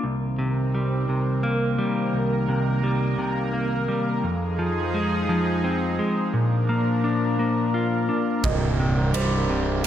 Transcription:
0.03 C2 D#3 C4 A#4
0.39 C3
0.75 G3
1.09 C3
1.43 A#3
1.79 G3
2.13 C2 A#3
2.49 C3
2.84 G3
3.18 C3
3.53 A#3
3.88 G3
4.24 F2 F3 D#4 G#4
4.59 F3
4.94 G#3
5.29 F3
5.64 C4
5.99 G#3
6.33 A#2 F3 D4 A#4
6.69 A#3
7.04 D4
7.39 A#3
7.74 F4
8.09 D4
8.43 C1 C2 D#3 C4 D#5, kick, ride
8.79 C3
9.14 G3 C5, ride
9.49 C3

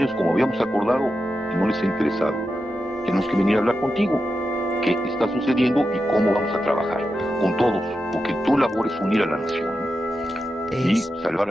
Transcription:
Already playing: A2
0.08 A3 C5 E5
0.49 B4
0.88 F2 A3 A4 C5 E5
2.06 E4
2.45 D2 B3 F4 D5 F5
3.65 G4
4.04 B3 F4 D5 F5
5.20 D4
5.60 E2 G#3 B4 D5 E5
6.74 G#4
6.94 A4
7.12 F2 A3 G4 C5 A5
7.52 A4
7.92 A3 F4 C5 A5
8.33 G4
8.75 E2 B3 G#4 E5

